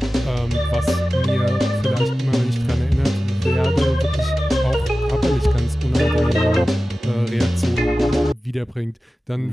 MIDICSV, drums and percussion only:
0, 0, Header, 1, 2, 480
1, 0, Start_track
1, 0, Tempo, 362538
1, 681, Time_signature, 4, 2, 24, 8
1, 11020, End_track
2, 0, Start_track
2, 0, Title_t, "Drums"
2, 13, Note_on_c, 9, 51, 54
2, 30, Note_on_c, 9, 38, 51
2, 145, Note_off_c, 9, 51, 0
2, 162, Note_off_c, 9, 38, 0
2, 188, Note_on_c, 9, 44, 61
2, 188, Note_on_c, 9, 51, 83
2, 192, Note_on_c, 9, 38, 77
2, 320, Note_off_c, 9, 44, 0
2, 320, Note_off_c, 9, 51, 0
2, 324, Note_off_c, 9, 38, 0
2, 490, Note_on_c, 9, 51, 51
2, 622, Note_off_c, 9, 51, 0
2, 675, Note_on_c, 9, 51, 67
2, 808, Note_off_c, 9, 51, 0
2, 980, Note_on_c, 9, 51, 49
2, 1112, Note_off_c, 9, 51, 0
2, 1158, Note_on_c, 9, 44, 58
2, 1158, Note_on_c, 9, 51, 81
2, 1162, Note_on_c, 9, 38, 73
2, 1290, Note_off_c, 9, 44, 0
2, 1290, Note_off_c, 9, 51, 0
2, 1294, Note_off_c, 9, 38, 0
2, 1463, Note_on_c, 9, 51, 53
2, 1596, Note_off_c, 9, 51, 0
2, 1641, Note_on_c, 9, 51, 63
2, 1774, Note_off_c, 9, 51, 0
2, 1951, Note_on_c, 9, 51, 50
2, 2084, Note_off_c, 9, 51, 0
2, 2124, Note_on_c, 9, 44, 60
2, 2124, Note_on_c, 9, 51, 80
2, 2128, Note_on_c, 9, 38, 81
2, 2257, Note_off_c, 9, 44, 0
2, 2257, Note_off_c, 9, 51, 0
2, 2261, Note_off_c, 9, 38, 0
2, 2430, Note_on_c, 9, 51, 54
2, 2563, Note_off_c, 9, 51, 0
2, 2601, Note_on_c, 9, 51, 69
2, 2734, Note_off_c, 9, 51, 0
2, 2904, Note_on_c, 9, 51, 56
2, 3036, Note_off_c, 9, 51, 0
2, 3087, Note_on_c, 9, 44, 58
2, 3087, Note_on_c, 9, 51, 82
2, 3091, Note_on_c, 9, 38, 78
2, 3220, Note_off_c, 9, 44, 0
2, 3220, Note_off_c, 9, 51, 0
2, 3224, Note_off_c, 9, 38, 0
2, 3386, Note_on_c, 9, 51, 49
2, 3518, Note_off_c, 9, 51, 0
2, 3561, Note_on_c, 9, 51, 59
2, 3565, Note_on_c, 9, 38, 38
2, 3694, Note_off_c, 9, 51, 0
2, 3698, Note_off_c, 9, 38, 0
2, 3865, Note_on_c, 9, 36, 61
2, 3865, Note_on_c, 9, 51, 52
2, 3997, Note_off_c, 9, 36, 0
2, 3997, Note_off_c, 9, 51, 0
2, 4039, Note_on_c, 9, 44, 61
2, 4039, Note_on_c, 9, 51, 80
2, 4043, Note_on_c, 9, 38, 81
2, 4172, Note_off_c, 9, 44, 0
2, 4172, Note_off_c, 9, 51, 0
2, 4176, Note_off_c, 9, 38, 0
2, 4344, Note_on_c, 9, 51, 58
2, 4477, Note_off_c, 9, 51, 0
2, 4524, Note_on_c, 9, 51, 65
2, 4656, Note_off_c, 9, 51, 0
2, 4820, Note_on_c, 9, 51, 54
2, 4952, Note_off_c, 9, 51, 0
2, 4994, Note_on_c, 9, 44, 58
2, 4994, Note_on_c, 9, 51, 72
2, 4998, Note_on_c, 9, 38, 79
2, 5127, Note_off_c, 9, 44, 0
2, 5127, Note_off_c, 9, 51, 0
2, 5131, Note_off_c, 9, 38, 0
2, 5300, Note_on_c, 9, 51, 54
2, 5432, Note_off_c, 9, 51, 0
2, 5473, Note_on_c, 9, 51, 68
2, 5606, Note_off_c, 9, 51, 0
2, 5781, Note_on_c, 9, 51, 56
2, 5913, Note_off_c, 9, 51, 0
2, 5961, Note_on_c, 9, 44, 61
2, 5961, Note_on_c, 9, 51, 83
2, 5965, Note_on_c, 9, 38, 83
2, 6093, Note_off_c, 9, 44, 0
2, 6093, Note_off_c, 9, 51, 0
2, 6097, Note_off_c, 9, 38, 0
2, 6257, Note_on_c, 9, 51, 57
2, 6390, Note_off_c, 9, 51, 0
2, 6436, Note_on_c, 9, 51, 67
2, 6568, Note_off_c, 9, 51, 0
2, 6743, Note_on_c, 9, 51, 53
2, 6875, Note_off_c, 9, 51, 0
2, 6917, Note_on_c, 9, 44, 57
2, 6917, Note_on_c, 9, 51, 84
2, 6921, Note_on_c, 9, 38, 78
2, 7050, Note_off_c, 9, 44, 0
2, 7050, Note_off_c, 9, 51, 0
2, 7054, Note_off_c, 9, 38, 0
2, 7213, Note_on_c, 9, 51, 54
2, 7219, Note_on_c, 9, 36, 63
2, 7345, Note_off_c, 9, 51, 0
2, 7351, Note_off_c, 9, 36, 0
2, 7389, Note_on_c, 9, 51, 64
2, 7521, Note_off_c, 9, 51, 0
2, 7693, Note_on_c, 9, 51, 53
2, 7825, Note_off_c, 9, 51, 0
2, 7873, Note_on_c, 9, 44, 74
2, 7873, Note_on_c, 9, 51, 88
2, 7877, Note_on_c, 9, 38, 79
2, 8006, Note_off_c, 9, 44, 0
2, 8006, Note_off_c, 9, 51, 0
2, 8010, Note_off_c, 9, 38, 0
2, 8179, Note_on_c, 9, 51, 57
2, 8311, Note_off_c, 9, 51, 0
2, 8361, Note_on_c, 9, 51, 68
2, 8493, Note_off_c, 9, 51, 0
2, 8660, Note_on_c, 9, 51, 54
2, 8793, Note_off_c, 9, 51, 0
2, 8840, Note_on_c, 9, 44, 64
2, 8840, Note_on_c, 9, 51, 84
2, 8844, Note_on_c, 9, 38, 87
2, 8972, Note_off_c, 9, 44, 0
2, 8972, Note_off_c, 9, 51, 0
2, 8976, Note_off_c, 9, 38, 0
2, 9139, Note_on_c, 9, 51, 54
2, 9271, Note_off_c, 9, 51, 0
2, 9309, Note_on_c, 9, 51, 62
2, 9442, Note_off_c, 9, 51, 0
2, 9626, Note_on_c, 9, 51, 56
2, 9758, Note_off_c, 9, 51, 0
2, 9800, Note_on_c, 9, 44, 60
2, 9800, Note_on_c, 9, 51, 85
2, 9804, Note_on_c, 9, 38, 87
2, 9933, Note_off_c, 9, 44, 0
2, 9933, Note_off_c, 9, 51, 0
2, 9937, Note_off_c, 9, 38, 0
2, 10100, Note_on_c, 9, 51, 57
2, 10104, Note_on_c, 9, 38, 64
2, 10232, Note_off_c, 9, 51, 0
2, 10236, Note_off_c, 9, 38, 0
2, 10277, Note_on_c, 9, 51, 53
2, 10410, Note_off_c, 9, 51, 0
2, 10583, Note_on_c, 9, 51, 45
2, 10587, Note_on_c, 9, 38, 55
2, 10715, Note_off_c, 9, 51, 0
2, 10719, Note_off_c, 9, 38, 0
2, 10757, Note_on_c, 9, 44, 63
2, 10757, Note_on_c, 9, 51, 71
2, 10761, Note_on_c, 9, 38, 67
2, 10889, Note_off_c, 9, 44, 0
2, 10889, Note_off_c, 9, 51, 0
2, 10893, Note_off_c, 9, 38, 0
2, 10915, Note_on_c, 9, 38, 28
2, 11020, Note_off_c, 9, 38, 0
2, 11020, End_track
0, 0, End_of_file